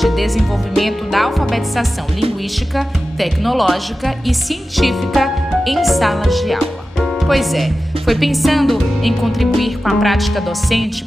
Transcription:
0.00 0.34 A#1 loud
0.00 0.94 D#4 loud
0.00 0.91 F4 medium
0.00 0.92 G#4 medium
0.00 0.92 A#4 loud
0.00 0.72 A#4 loud
0.00 ride medium
0.38 0.59 G#1 medium
0.38 kick medium
0.38 ride medium
0.63 ride soft
0.76 2.55 G#4 loud
0.76 snare loud
0.76 hi-hat pedal medium
0.76 ride medium
1.11 1.66 D#4 medium
1.11 1.67 F4 medium
1.11 1.67 G#4 medium
1.11 1.21 C5 medium
1.11 ride medium
1.20 1.71 C#5 medium
1.37 1.99 G#1 medium
1.37 kick loud
1.48 ride medium
1.73 snare soft
1.85 kick medium
1.85 ride medium
2.08 kick medium
2.08 snare soft
2.08 ride soft
2.22 snare loud
2.22 hi-hat pedal soft
2.22 ride medium
2.58 2.89 D2 medium
2.58 kick loud
2.58 ride medium
2.81 ride soft
2.94 3.46 D#2 loud
2.94 kick loud
2.94 ride medium
3.31 kick medium
3.31 ride medium
3.68 snare loud
3.68 hi-hat pedal medium
3.68 ride medium
3.92 muted upright bass stroke soft
4.04 4.36 A#2 medium
4.04 ride medium
4.29 kick loud
4.41 ride medium
4.76 5.09 F#2 medium
4.76 5.82 C#4 medium
4.76 5.82 F4 medium
4.76 5.82 F#4 medium
4.76 5.83 A#4 medium
4.76 kick medium
4.76 ride medium
5.02 ride soft
5.14 5.45 D#2 medium
5.14 5.52 G#5 loud
5.14 snare loud
5.14 hi-hat pedal soft
5.14 ride medium
5.37 kick medium
5.51 5.82 D2 medium
5.51 5.75 F#5 medium
5.51 ride medium
5.74 5.88 F5 loud
5.74 snare soft
5.74 ride soft
5.86 6.19 D#2 loud
5.86 6.15 C#4 medium
5.86 6.16 F4 medium
5.86 6.16 F#4 medium
5.86 6.17 A#4 medium
5.86 6.26 C#5 loud
5.86 ride medium
6.24 6.44 F2 medium
6.24 6.47 B4 medium
6.24 kick medium
6.24 ride medium
6.49 6.82 A#4 medium
6.61 snare loud
6.61 hi-hat pedal medium
6.61 ride medium
6.96 7.52 C#4 medium
6.96 7.52 F4 medium
6.96 7.52 F#4 medium
6.96 7.53 A#4 medium
6.96 kick medium
6.96 ride medium
7.20 7.33 D#2 medium
7.20 kick loud
7.20 ride soft
7.34 7.65 D#3 loud
7.34 snare medium
7.58 snare medium
7.70 8.09 D#2 medium
7.95 snare medium
8.07 8.38 D#3 loud
8.07 snare medium
8.44 8.75 D#2 medium
8.44 9.36 C#4 loud
8.44 snare loud
8.68 snare loud
8.79 9.40 G#1 medium
8.79 9.84 B3 medium
8.79 9.84 C#4 medium
8.79 9.85 F#4 medium
8.79 9.85 A#4 medium
8.79 kick loud
8.79 crash medium
9.16 ride medium
9.40 10.03 F#1 medium
9.40 9.52 B3 medium
9.40 kick medium
9.40 ride soft
9.53 9.61 B3 loud
9.53 snare loud
9.53 hi-hat pedal medium
9.53 ride medium
9.86 9.90 G3 medium
9.86 ride medium
9.91 10.84 G#3 loud
10.14 kick medium
10.26 kick medium
10.26 ride medium
10.63 10.84 A#1 medium
10.63 kick medium
10.63 ride medium

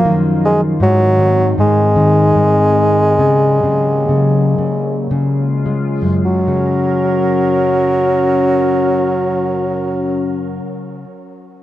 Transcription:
0.00 0.75 F#2 medium
0.00 0.76 F#2 medium
0.00 3.14 D#3 medium
0.00 0.76 F3 soft
0.00 0.17 A#3 loud
0.00 0.77 F4 medium
0.05 0.78 D#3 soft
0.45 0.61 G#3 medium
0.80 1.57 G#2 medium
0.80 3.17 G#2 medium
0.80 1.53 F#3 medium
0.80 3.17 C4 medium
1.19 1.95 D#3 soft
1.58 2.34 G#2 soft
1.58 5.08 G#3 medium
1.96 3.16 D#3 medium
2.35 3.16 G#2 soft
3.18 6.20 C#3 medium
3.18 3.62 C#3 medium
3.18 5.07 F#3 medium
3.18 5.07 A#3 medium
3.63 4.08 C#3 soft
4.09 4.57 C#3 soft
4.58 5.09 C#3 soft
5.10 6.21 C#3 medium
5.10 6.23 G#3 medium
5.10 6.23 F4 medium
5.66 6.22 G#3 soft
6.02 10.58 F#2 soft
6.24 10.50 F#3 medium
6.24 10.51 F#3 medium
6.24 10.50 C#4 medium
6.24 10.50 A#4 medium
6.47 11.04 C#3 medium

